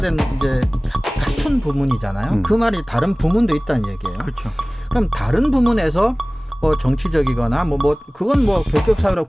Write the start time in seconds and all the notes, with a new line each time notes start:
0.09 E1, closed hi-hat
0.20 kick, clap, closed hi-hat, high woodblock
0.30 E1, closed hi-hat
0.41 E1, open hi-hat, high woodblock
0.52 E1, closed hi-hat
0.63 kick, closed hi-hat
0.73 E1, closed hi-hat, high woodblock
0.84 E1, open hi-hat
0.95 D1, closed hi-hat, high woodblock
1.05 clap, closed hi-hat
1.16 E1, closed hi-hat
1.27 E1, snare, open hi-hat, high woodblock
1.38 E1, snare, closed hi-hat
1.48 E1
1.70 high woodblock
1.91 high woodblock
2.23 high woodblock
2.45 high woodblock
2.77 high woodblock
2.98 high woodblock
3.20 E1
3.30 high woodblock
3.52 high woodblock
3.84 high woodblock
4.05 high woodblock
4.38 high woodblock
4.59 high woodblock
4.91 E1, high woodblock
5.13 high woodblock
5.45 high woodblock
5.66 high woodblock
5.98 high woodblock
6.20 high woodblock
6.52 high woodblock
6.63 E1
6.73 high woodblock
7.05 high woodblock
7.27 high woodblock
7.59 high woodblock
7.80 high woodblock
8.34 kick, closed hi-hat, crash
8.45 E1, closed hi-hat
8.55 E1, open hi-hat, high woodblock
8.66 E1, closed hi-hat
8.77 kick, clap, closed hi-hat, high woodblock
8.88 E1, closed hi-hat
8.98 E2, open hi-hat
9.09 E1, closed hi-hat, high woodblock